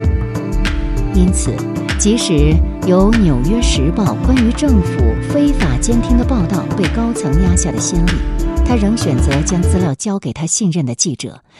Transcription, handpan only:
X:1
M:4/4
L:1/16
Q:"Swing 16ths" 1/4=97
K:Dm
V:1 name="Handpan"
D z D2 D z G z d z E D z E d z | D z D2 D z E2 d z D2 D2 A z | D z D2 D z E2 d z D2 D2 A z | D z D2 D z E2 d z D2 D2 A z |]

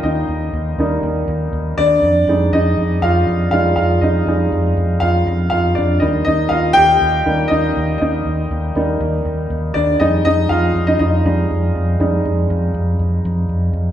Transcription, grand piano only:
X:1
M:4/4
L:1/16
Q:1/4=120
K:Fdor
V:1 name="Grand piano"
[Ee]12 z2 [Dd]2- | [Dd]4 [Ee]4 [Ff]4 [Ff]2 [Ff]2 | [Ee]6 z2 [Ff]4 [Ff]2 [Dd]2 | e2 [Ee]2 [Ff]2 [Gg]6 [Ee]4 |
[Ee]12 z2 [Dd]2 | [Ee]2 [Ee]2 [Ff]3 [Ee] [Ee]8- | [Ee]12 z4 |]
V:2 name="Grand piano" clef=bass
z6 [G,B,E]8- [G,B,E]2 | z2 [G,A,E]8- [G,A,E]2 [G,A,E]2 z2 | z2 [G,A,E]2 z12 | [G,B,E]2 z8 [G,B,E]2 z4 |
z6 [G,B,E]2 z8 | [G,A,]2 z8 [G,A,E]2 z4 | [G,A,E]2 z12 z2 |]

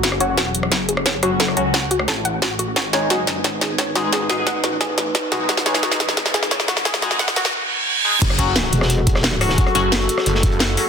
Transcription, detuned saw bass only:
X:1
M:4/4
L:1/8
Q:1/4=176
K:F#dor
V:1 name="Detuned saw bass" clef=bass
F,,,2 E,,,2 F,,,4- | F,,, C,,3 A,,,3 A,,, | G,,,2 F,,,2 G,,,4- | G,,, A,,,4- A,,, z B,,, |
G,,,2 F,,,2 G,,,4- | G,,, G,,,2 z4 z | F,,,3 z4 z | z F,,,2 z F,,,3 z |]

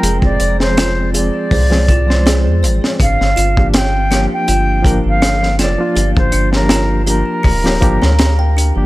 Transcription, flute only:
X:1
M:4/4
L:1/16
Q:"Swing 16ths" 1/4=81
K:Gphr
V:1 name="Flute"
B d2 c3 d8- d z | f4 g3 g4 f3 d2- | d c2 B3 B8- B z |]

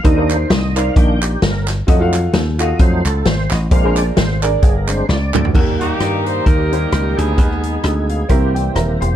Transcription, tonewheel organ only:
X:1
M:4/4
L:1/8
Q:"Swing" 1/4=131
K:Eb
V:1 name="Tonewheel organ"
e c e f g G B z | z3 e c =A c e | f d c z (3A B c d2 | z8 |
z6 B c |]
V:2 name="Tonewheel organ"
[E,B,D] z3 [E,B,D] z3 | [_G,=A,E] z3 [G,A,E] z3 | [A,CD] z4 [A,CD] z2 | [E,G,B,_G=G]8 |
[A,_CEGA]4 [D,=E,B,=CG]4 |]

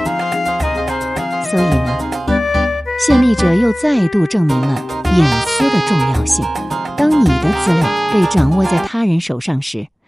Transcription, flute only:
X:1
M:4/4
L:1/8
Q:1/4=108
K:Cm
V:1 name="Flute"
f2 e c f e2 z | d2 =B c B2 G2 | z8 | z8 |]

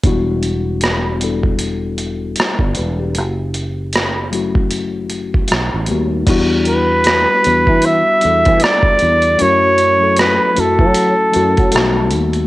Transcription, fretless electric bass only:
X:1
M:4/4
L:1/16
Q:"Swing 16ths" 1/4=77
K:Edor
V:1 name="Fretless electric bass" clef=bass
E,,,12 z G,,, E,,,2 | F,,,12 B,,, A,,, ^D,,2 | E,,4- E,, z E,, E,2 z E,, E, z2 E,,2 | F,,4- F,, z F,, F,2 z F,, F, B,,,2 ^D,,2 |]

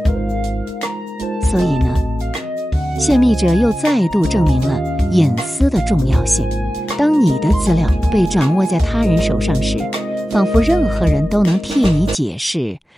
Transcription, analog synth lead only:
X:1
M:4/4
L:1/16
Q:"Swing 16ths" 1/4=79
K:Ab
V:1 name="Analog synth lead"
f4 b2 =a4- a f e2 _g2 | a4 b3 a f4 f2 f2 | a4 b3 c' a6 e2- | e3 f e2 e8 z2 |]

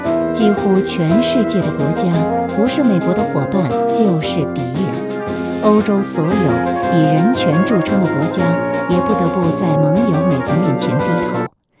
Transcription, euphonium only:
X:1
M:6/8
L:1/16
Q:3/8=115
K:Fm
V:1 name="Euphonium"
=E4 F2 G4 C2 | =E4 E2 G,2 A,2 B, C | A,2 B,2 C D C4 A,2 | B,2 C2 D2 B,4 G,2 |
G,4 z2 A,6- | A,8- A,2 z2 | F12 | E12 |
D6 C2 B,2 C2 | D12 | =D12 |]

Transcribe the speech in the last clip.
几乎全世界的国家，不是美国的伙伴，就是敌人。欧洲所有以人权著称的国家，也不得不在盟友美国面前低头。